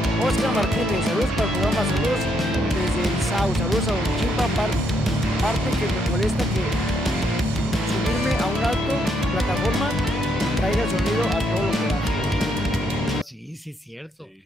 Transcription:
Already playing: A2 E3 A3
0.03 A1 C#4 C#5, kick, ride
0.21 A1, ride
0.30 kick
0.37 A1 D4 D5, snare, ride
0.53 E3 A3 E4 E5, ride
0.57 A2
0.63 kick
0.72 A1, kick, ride
0.89 G1, ride
1.05 A2 D4 D5, snare, ride
1.21 F1 C#4 C#5, kick, ride
1.37 G1 G2 D3 G3 E4 E5, kick, ride
1.55 G1, ride
1.63 kick
1.72 G1 D4 D5, snare, ride
1.89 G1 C#4 C#5, ride
1.97 kick
2.02 A1 A2 E3 A3 C4 C5, kick, ride
2.21 E1, ride
2.39 D2, snare
2.54 G2, floor tom
2.69 D1 D2 A2 D3, kick, crash
2.87 kick, crash
3.04 F1 F2 C3 F3, kick, snare, crash
3.21 A#1 A#2 F3 A#3, kick, crash
3.38 D1 D2 A2, kick, crash
3.55 D1 D2 A2, kick, crash
3.72 D1 D2 A2, kick, snare, crash
3.88 D1 D2 A2 D3, kick, crash
4.05 D1 D2 A2 D3, kick, crash
4.22 kick, crash
4.39 F1 F2 C3 F3, kick, snare, crash
4.55 A#1 A#2 F3 A#3, kick, crash
4.72 D1 D2 A2, kick, crash
4.89 D1 D2 A2, kick, crash
5.06 D1 D2 A2, kick, snare, crash
5.22 D1 D2 A2 D3, kick, crash
5.39 D1 D2 A2 D3, kick, crash
5.55 kick, crash
5.72 F1 F2 C3 F3, kick, snare, crash
5.89 A#1 A#2 F3 A#3, kick, crash
6.06 D1 D2 A2, kick, crash
6.23 D1 D2 A2, kick, crash
6.39 D1 D2 A2, kick, snare, crash
6.55 D1 D2 A2 D3, kick, crash
6.72 D1 D2 A2 D3, kick, crash
6.88 kick, crash
7.05 F1 F2 C3 F3, kick, snare, crash
7.22 A#1 A#2 F3 A#3, kick, crash
7.39 D1 D2 A2, kick, crash
7.56 D1 D2 A2, kick, crash
7.72 A1 A2 E3 A3, kick, snare, crash
7.90 snare
8.05 D1 D2 A2 D3 D4 D5, kick, crash
8.23 D1, ride
8.31 kick
8.39 D1, snare, ride
8.55 E4 E5, ride
8.65 kick
8.71 D1 D2 A2 D3, kick, ride
8.90 C#2, ride
9.04 D2 D4 D5, snare, ride
9.22 F1 C#4 C#5, kick, ride
9.38 G1 G2 D3 B3 B4, kick, ride
9.42 G3
9.55 G1 D4 D5, ride
9.65 kick
9.72 G1 C#4 C#5, snare, ride
9.88 G1 B3 B4, ride
9.99 kick
10.05 G1 G2 D3 G3 B3 B4, kick, ride
10.23 D1, ride
10.40 B1, snare, ride
10.55 A1 A2 E3 A3, kick, ride
10.71 A1 C#4 C#5, kick, ride
10.90 A1, ride
10.99 kick
11.06 A1, snare, ride
11.21 E3 A3 E4 E5, ride
11.25 A2
11.32 kick
11.40 A1, kick, ride
11.56 G1, ride
11.70 A2 D4 D5, snare, ride
11.87 A1 C#4 C#5, kick, ride
12.03 G1 G2 D3 A#3 A#4, kick, ride
12.08 G3
12.19 A#3 A#4
12.23 G1, ride
12.32 kick
12.40 G1, snare, ride
12.57 G1, ride
12.65 kick
12.72 G1 G2 D3 G3, kick, ride
12.90 D1, ride
13.07 C#2, snare

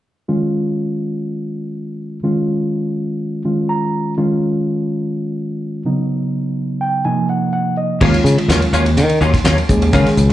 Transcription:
0.28 D#3 G#3 C#4 F4
2.23 D#3 G#3 C#4 F4
3.45 D#3 G#3 C#4 F4
3.69 A#5
4.17 D#3 G#3 C#4 F4
5.85 C#3 F#3 B3 D#4
6.81 G5
7.05 C3 F3 A#3 D#4 G#5
7.29 F#5
7.53 F#5
7.77 D#5
8.01 D#2 D#3 F#3 G#3 A#3 C#4 F4, kick, crash
8.14 ride
8.24 C#3, muted clean electric guitar stroke, hi-hat pedal
8.38 muted clean electric guitar stroke, ride
8.48 D#2 F#3 A#3 C#4 F4, snare, hi-hat pedal, ride
8.62 muted clean electric guitar stroke, ride
8.73 D#2 F#3 A#3 C#4 F4, hi-hat pedal
8.85 muted clean electric guitar stroke, ride
8.97 D#3, muted clean electric guitar stroke, hi-hat pedal, ride
9.09 ride
9.21 D#2 F#3 A#3 C#4 F4, hi-hat pedal
9.33 muted clean electric guitar stroke, kick, snare, ride
9.44 D#2 F#3 A#3 C#4 F4, snare, hi-hat pedal, ride
9.58 muted clean electric guitar stroke, ride
9.69 D#2 D#3 G#3 C#4 G#4, kick, hi-hat pedal
9.82 muted clean electric guitar stroke, ride
9.93 C#3 D#3 F#3 G#3 A#3 C#4 F4 G#4, kick, hi-hat pedal, ride
10.06 muted fingered electric bass stroke, snare, ride
10.17 C#2, muted clean electric guitar stroke, hi-hat pedal

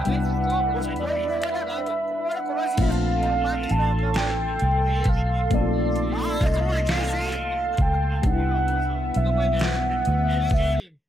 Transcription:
Already playing: D4 B4 E5 G5
0.05 C2 G3 B3 D4 B5, closed hi-hat
0.09 E4 F#5
0.50 closed hi-hat
0.96 E2 D5, closed hi-hat
1.42 E5, finger snap, closed hi-hat
1.86 closed hi-hat
2.32 B1 F#5, closed hi-hat
2.77 A#1 A3 C4 C#4 A4 F5 A5 C6, kick, closed hi-hat, crash
2.82 F4
2.87 D4
3.23 closed hi-hat
3.69 A1 A5, closed hi-hat
4.14 G5, snare, closed hi-hat
4.59 C2, closed hi-hat
5.04 B1, kick, closed hi-hat
5.09 F5
5.50 A#1 A3 A#3 C4, kick, closed hi-hat
5.54 D#4 D5
5.61 F4
5.96 closed hi-hat
6.41 C2, kick, closed hi-hat
6.45 D#5
6.87 F5, snare, closed hi-hat
7.32 closed hi-hat
7.77 C#2, kick, closed hi-hat
7.81 G5
8.22 C2 G3 B3 D4 E5, kick, closed hi-hat
8.26 D#4 F#5
8.34 E4
8.68 closed hi-hat
9.14 B1 E5, closed hi-hat
9.59 F#5, snare, closed hi-hat
10.05 D2, closed hi-hat
10.50 C#2, kick, closed hi-hat
10.54 E5

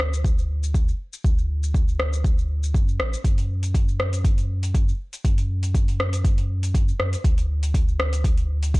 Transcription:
Already playing: D2
0.00 cross-stick
0.13 shaker
0.24 kick, shaker
0.38 shaker
0.63 shaker
0.74 kick, shaker
0.88 shaker
1.13 shaker
1.24 D2, kick, shaker
1.38 shaker
1.63 shaker
1.74 kick, shaker
1.88 shaker
2.00 cross-stick
2.13 shaker
2.24 kick, shaker
2.38 shaker
2.63 shaker
2.74 F#2, kick, shaker
2.88 shaker
2.99 A1, cross-stick
3.13 shaker
3.24 F#2, kick, closed hi-hat, shaker
3.38 closed hi-hat, shaker
3.63 closed hi-hat, shaker
3.74 kick, closed hi-hat, shaker
3.88 shaker
4.00 cross-stick
4.13 closed hi-hat, shaker
4.25 kick, closed hi-hat, shaker
4.38 closed hi-hat, shaker
4.63 closed hi-hat, shaker
4.75 kick, closed hi-hat, shaker
4.89 shaker
5.13 closed hi-hat, shaker
5.25 F#2, kick, closed hi-hat, shaker
5.38 closed hi-hat, shaker
5.63 closed hi-hat, shaker
5.74 kick, closed hi-hat, shaker
5.88 closed hi-hat, shaker
6.00 cross-stick
6.13 closed hi-hat, shaker
6.25 kick, closed hi-hat, shaker
6.38 closed hi-hat, shaker
6.63 closed hi-hat, shaker
6.75 kick, closed hi-hat, shaker
6.88 shaker
7.00 F#2, cross-stick
7.13 closed hi-hat, shaker
7.24 D2, kick, closed hi-hat, shaker
7.38 closed hi-hat, shaker
7.63 closed hi-hat, shaker
7.74 kick, closed hi-hat, shaker
7.88 shaker
8.00 cross-stick
8.13 closed hi-hat, shaker
8.24 kick, closed hi-hat, shaker
8.38 closed hi-hat, shaker
8.63 closed hi-hat, shaker
8.74 kick, closed hi-hat, shaker

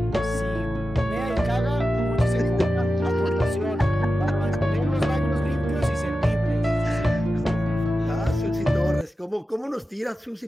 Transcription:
Already playing: A1 A2 D3 A3 D4 F4
0.12 A1 A2 C#3 E4 A4 C#5, cajon slap
0.34 C#4
0.54 E4, cajon slap
0.56 cajon slap
0.75 C#4
0.96 A3 C#5, cajon bass
1.16 E4
1.30 E5
1.36 A#1 A#2 D3 A#3 F4 G4 D5, cajon bass
1.57 A#3
1.78 D4 E5, cajon slap
1.98 A#3
2.18 A#1 F3 D5, cajon bass
2.38 D4
2.58 F2 A#2 D5, cajon slap
2.80 A#3
2.99 D4 A#4, cajon slap
3.20 A#3
3.40 F3 D5, cajon bass
3.62 D4
3.80 G1 G2 F3 F4 G4 C#5, cajon bass
4.00 A#3
4.21 D4, cajon slap
4.42 A#3
4.61 G1 F3 E4 C#5, cajon slap
4.82 D4
5.01 D2 G2 C#5, cajon slap
5.22 A#3
5.42 D4, cajon slap
5.43 cajon slap
5.63 A#3
5.82 F3 C#5, cajon bass
6.04 D4
6.23 A1 A2 D3 A3 D4 F4 D5, cajon bass
6.46 D4
6.64 F4 E5, cajon slap
6.86 D4
7.04 A1 A3 D5, cajon bass
7.25 F4
7.44 A1 A2 C#3 E4 C#5, cajon slap
7.66 C#4
7.85 E4, cajon slap
8.06 C#4
8.26 A3, cajon bass
8.46 E4
8.65 D2 D3 F4 D5, cajon bass
8.86 D4

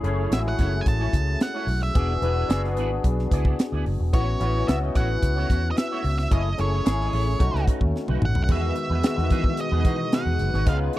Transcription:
Already playing: C#4 E4 G#4
0.03 F#1 A3 C#4 E4 G#4 A4 C#5, closed hi-hat
0.18 C#4 E4 A4 C#5
0.31 A1 G#3 C#4 E4 F#4 E5, muted clean electric guitar stroke, snare, closed hi-hat
0.38 A3
0.46 C#4 E4 A4 D#5 F#5, snare
0.59 F#1 C#4 E4 A4 C#5, kick, snare, closed hi-hat
0.73 muted clean electric guitar stroke
0.81 G#5
0.86 A1 A5, muted clean electric guitar stroke, kick, closed hi-hat
0.99 C#4 E4 A4 C#5
1.13 C#2, muted clean electric guitar stroke, kick, closed hi-hat
1.27 muted clean electric guitar stroke
1.41 F#5, muted clean electric guitar stroke, snare, closed hi-hat
1.54 C#4 E4 A4 C#5
1.67 B1, muted clean electric guitar stroke, open hi-hat
1.81 E5, muted clean electric guitar stroke
1.94 E1 B3 D4 E4 F#4 G#4 D5, kick, closed hi-hat
2.22 E1 B3 D4 E4 F#4 G#4 B4 D5, closed hi-hat
2.36 B3 E4 G#4 D5
2.49 F#1 B3 D4 F#4 G#4, muted clean electric guitar stroke, snare, closed hi-hat
2.63 B3 E4 G#4 E5, snare
2.76 G#1 B3 E4 G#4 D5, closed hi-hat
2.91 muted clean electric guitar stroke
3.04 B1, muted clean electric guitar stroke, kick, closed hi-hat
3.18 muted clean electric guitar stroke, snare
3.31 C#2 B3 E4 G#4 D5, kick, closed hi-hat
3.45 B3 E4 G#4 D5, kick
3.59 muted clean electric guitar stroke, snare, closed hi-hat
3.72 D2 B3 E4 G#4 D5
3.85 F#1, muted clean electric guitar stroke, open hi-hat
4.00 E1, muted clean electric guitar stroke
4.13 A1 A3 B3 C#4 E4 F#4 C#5, kick, closed hi-hat
4.40 A1 A3 B3 C#4 E4 F#4 C#5, closed hi-hat
4.54 A3 E4 F#4 C#5
4.67 C#2 B3 C#4 E4 F#4 E5, muted clean electric guitar stroke, snare, closed hi-hat
4.81 A3 E4 F#4 D#5
4.95 A1 A3 E4 F#4 C#5 F#5, kick, closed hi-hat
5.09 muted clean electric guitar stroke
5.22 C#2, muted clean electric guitar stroke, kick, closed hi-hat
5.36 A3 E4 F#4 C#5
5.50 E2 A3 E4 F#4 C#5, kick, closed hi-hat
5.63 muted clean electric guitar stroke
5.71 D#5
5.77 E5, muted clean electric guitar stroke, snare, closed hi-hat
5.91 A3 E4 F#4 C#5
6.04 C#2, muted clean electric guitar stroke, open hi-hat
6.18 E5, muted clean electric guitar stroke, snare
6.31 F#1 A3 C#4 E4 G#4 A4 C#5 D#5, kick, closed hi-hat
6.58 F#1 A3 C#4 E4 G#4 A4 C#5, closed hi-hat
6.72 C#4 E4 A4 C#5
6.85 G#1 A3 C#4 E4 G#4, muted clean electric guitar stroke, snare, closed hi-hat
7.00 C#4 E4 A4 D#5, snare
7.13 A1 C#4 E4 A4 C#5, open hi-hat
7.26 muted clean electric guitar stroke
7.39 B1 A3 C#4 D#4 F#4, muted clean electric guitar stroke, kick, closed hi-hat
7.54 C#2 A3 D#4 F#4 B4, snare
7.67 A3 D#4 F#4 B4, kick, closed hi-hat
7.81 D#2, muted clean electric guitar stroke, kick
7.95 muted clean electric guitar stroke, snare
8.08 B1 A3 D#4 F#4 B4, high tom
8.22 A1 F#5, muted clean electric guitar stroke, mid tom
8.35 B1, muted clean electric guitar stroke, floor tom
8.44 F#5
8.48 E2 B2 D#3 G#3 B3 D#4 F#4 G#4 B4 E5, kick, crash
8.76 muted clean electric guitar stroke, closed hi-hat
8.90 E2 B3 D#4 G#4 B4
9.03 D#3 G#3 B3 F#4 E5, muted clean electric guitar stroke, snare, closed hi-hat
9.16 E2 B3 D#4 G#4 B4, snare
9.30 E3 B3 D#4 G#4 B4, kick, snare, closed hi-hat
9.44 muted clean electric guitar stroke, kick
9.57 D#5, muted clean electric guitar stroke, closed hi-hat
9.71 E2 B3 D#4 G#4 B4
9.84 E3 G#3 B3 D#4 F#4 G#4 B4, kick, closed hi-hat
9.99 muted clean electric guitar stroke
10.12 B3 D#4 G#4 B4 F#5, snare, closed hi-hat
10.26 E2, muted clean electric guitar stroke
10.39 F#1, muted clean electric guitar stroke, closed hi-hat
10.53 G#1 B3 D#4 G#4 C#5, snare
10.66 C#2 C#3 G#3 B3 C#4 D#4 F4 B4 F5, kick, closed hi-hat
10.93 muted clean electric guitar stroke, closed hi-hat

